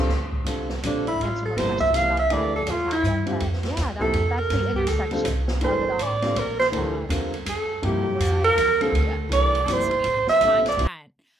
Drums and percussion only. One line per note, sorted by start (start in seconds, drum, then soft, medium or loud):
0.09 snare soft
0.32 kick soft
0.46 hi-hat pedal medium
0.46 ride medium
0.69 snare soft
0.83 hi-hat pedal medium
0.83 ride medium
1.07 ride soft
1.21 ride medium
1.57 snare soft
1.57 ride medium
1.81 kick soft
1.94 hi-hat pedal medium
1.94 ride medium
2.17 ride soft
2.30 ride medium
2.67 hi-hat pedal soft
2.67 ride medium
2.91 ride medium
3.04 hi-hat pedal medium
3.27 ride soft
3.40 ride medium
3.53 snare soft
3.63 snare soft
3.63 ride soft
3.77 snare soft
3.77 hi-hat pedal medium
3.77 ride medium
4.00 kick soft
4.13 ride medium
4.50 snare soft
4.50 ride medium
4.74 kick soft
4.87 hi-hat pedal medium
4.87 ride medium
5.11 ride soft
5.25 hi-hat pedal medium
5.25 ride medium
5.48 snare soft
5.61 ride medium
5.99 hi-hat pedal soft
5.99 ride medium
6.22 snare soft
6.22 ride soft
6.36 ride medium
6.60 snare soft
6.73 ride medium
7.10 hi-hat pedal medium
7.10 ride medium
7.34 ride soft
7.46 hi-hat pedal medium
7.46 ride medium
7.83 ride medium
8.20 hi-hat pedal medium
8.20 ride medium
8.44 ride soft
8.58 hi-hat pedal medium
8.58 ride medium
8.81 ride soft
8.95 ride medium
9.32 hi-hat pedal medium
9.32 ride medium
9.55 ride soft
9.68 hi-hat pedal medium
9.68 ride medium
9.91 ride soft
10.04 ride medium
10.27 snare soft
10.41 hi-hat pedal medium
10.41 ride medium
10.66 snare soft
10.66 ride soft
10.79 ride medium